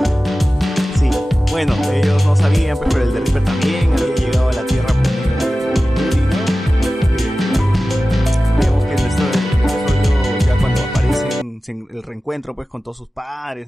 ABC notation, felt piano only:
X:1
M:4/4
L:1/16
Q:"Swing 16ths" 1/4=84
K:Ador
V:1 name="Felt piano"
[DAdf]6 [DABf]4 [DABf]6 | [CEGB]6 [CEGB]8 [CEGc] z | [CEGc]6 [CEGB]4 [CEGb]6 | [DABf]6 [DABf]8 [DFAd] z |]